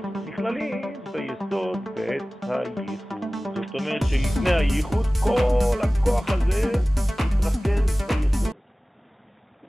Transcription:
Already playing: downlifter
0.04 synth arpeggio sound G3, closed hi-hat
0.15 synth arpeggio sound G3, open hi-hat
0.27 closed hi-hat
0.38 synth arpeggio sound G3, closed hi-hat
0.49 synth arpeggio sound A3, closed hi-hat
0.60 synth arpeggio sound A3, open hi-hat
0.72 synth arpeggio sound G3, closed hi-hat
0.83 synth arpeggio sound G3, closed hi-hat
0.95 closed hi-hat
1.06 synth arpeggio sound G3, open hi-hat
1.18 synth arpeggio sound A3, closed hi-hat
1.29 synth arpeggio sound A3, closed hi-hat
1.40 synth arpeggio sound G3, closed hi-hat
1.51 synth arpeggio sound G3, open hi-hat
1.63 closed hi-hat
1.74 synth arpeggio sound G3, closed hi-hat
1.86 synth arpeggio sound A3, closed hi-hat
1.97 synth arpeggio sound A3, open hi-hat
2.09 synth arpeggio sound G3, closed hi-hat
2.20 synth arpeggio sound G3, closed hi-hat
2.31 closed hi-hat
2.42 synth arpeggio sound G3, open hi-hat
2.54 synth arpeggio sound A3, closed hi-hat
2.65 synth arpeggio sound A3, closed hi-hat
2.77 synth arpeggio sound G3, closed hi-hat
2.88 synth arpeggio sound G3, open hi-hat
3.00 closed hi-hat
3.10 synth arpeggio sound G3, closed hi-hat
3.22 synth arpeggio sound A3, closed hi-hat
3.33 synth arpeggio sound A3, open hi-hat
3.45 synth arpeggio sound G3, closed hi-hat
3.56 synth arpeggio sound G3, closed hi-hat
3.68 closed hi-hat
3.79 synth arpeggio sound G3, open hi-hat
3.90 synth arpeggio sound A3, closed hi-hat
4.01 synth arpeggio sound G3, kick, closed hi-hat, crash, ride, impact
4.13 sub bass G1, closed hi-hat, mid tom, ride
4.24 sub bass G1, synth arpeggio sound G3, open hi-hat, ride
4.36 synth arpeggio sound A3, closed hi-hat, mid tom, ride
4.47 synth arpeggio sound A3, kick, clap, closed hi-hat, ride
4.59 sub bass G1, synth arpeggio sound G3, closed hi-hat, ride
4.70 sub bass G1, synth arpeggio sound G3, open hi-hat, mid tom, ride
4.81 closed hi-hat, ride
4.92 synth arpeggio sound G3, kick, closed hi-hat, mid tom, ride
5.04 sub bass G1, synth arpeggio sound A3, closed hi-hat, ride
5.15 sub bass G1, synth arpeggio sound A3, open hi-hat, ride
5.27 synth arpeggio sound G3, closed hi-hat, mid tom, ride
5.38 synth arpeggio sound G3, kick, clap, closed hi-hat, ride
5.50 sub bass G1, closed hi-hat, mid tom, ride
5.60 sub bass G1, synth arpeggio sound G3, open hi-hat, ride
5.72 synth arpeggio sound A3, closed hi-hat, ride
5.83 synth arpeggio sound A3, kick, closed hi-hat, mid tom, ride
5.95 sub bass G1, synth arpeggio sound G3, closed hi-hat, ride
6.06 sub bass G1, synth arpeggio sound G3, open hi-hat, mid tom, ride
6.18 closed hi-hat, ride
6.29 synth arpeggio sound G3, kick, clap, closed hi-hat, ride
6.40 sub bass G1, synth arpeggio sound A3, closed hi-hat, mid tom, ride
6.51 sub bass G1, synth arpeggio sound A3, open hi-hat, ride
6.63 synth arpeggio sound G3, closed hi-hat, mid tom, ride
6.74 synth arpeggio sound G3, kick, closed hi-hat, ride
6.86 sub bass G1, closed hi-hat, ride
6.97 sub bass G1, synth arpeggio sound G3, open hi-hat, mid tom, ride
7.09 synth arpeggio sound A3, closed hi-hat, ride
7.20 synth arpeggio sound A3, kick, clap, closed hi-hat, mid tom, ride
7.31 sub bass G1, synth arpeggio sound G3, closed hi-hat, ride
7.42 sub bass G1, synth arpeggio sound G3, open hi-hat, ride
7.54 closed hi-hat, mid tom, ride
7.65 synth arpeggio sound G3, kick, closed hi-hat, ride
7.77 sub bass G1, synth arpeggio sound A3, closed hi-hat, mid tom, ride
7.88 sub bass G1, synth arpeggio sound A3, open hi-hat, ride
7.99 synth arpeggio sound G3, closed hi-hat, ride
8.10 synth arpeggio sound G3, kick, clap, closed hi-hat, mid tom, ride
8.22 sub bass G1, closed hi-hat, ride
8.33 sub bass G1, synth arpeggio sound G3, open hi-hat, mid tom, ride
8.45 synth arpeggio sound A3, closed hi-hat, ride

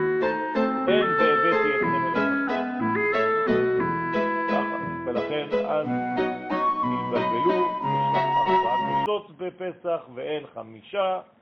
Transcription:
Already playing: double bass section D#2, cello section D#2, clarinet F#4
0.21 viola section A3, clarinet D#4, violin section C5 A5
0.55 viola section A3, clarinet C4, violin section C5 A5
0.86 double bass section D#2, cello section D#2, clarinet F#4
1.02 clarinet A4
1.18 viola section A3, violin section C5 A5
1.52 viola section A3, clarinet G#4, violin section C5 A5
1.83 double bass section E1, cello section E2, clarinet E4
2.15 viola section G#3, clarinet C#4, violin section B4 E5
2.48 viola section G#3, clarinet B3, violin section B4 E5
2.81 double bass section A1, cello section A2, clarinet E4
2.95 clarinet G#4
3.12 viola section A3, clarinet A4, violin section C#5 E5
3.47 double bass section B1, cello section B2, viola section A3, clarinet F#4, violin section B4 D#5
3.80 double bass section E1, cello section E2, clarinet E4
4.14 viola section G#3, violin section B4 E5
4.48 viola section G#3, violin section B4 E5
4.82 double bass section E1, cello section E2
5.16 viola section G#3, violin section B4 E5
5.51 viola section G#3, violin section B4 E5
5.84 double bass section B1, cello section B2, flute F#5
6.17 viola section F#3, violin section D#4 D#5
6.51 viola section F#3, violin section D#4 D#5, flute C#6
6.83 double bass section B1, cello section B2, flute B5
7.16 viola section F#3, violin section D#4 D#5
7.49 viola section F#3, violin section D#4 D#5
7.82 double bass section C#2, cello section C#3, flute A#5
8.14 viola section F#3, violin section F#4 E5
8.48 viola section F#3, violin section F#4 E5
8.80 double bass section C#2, cello section C#3

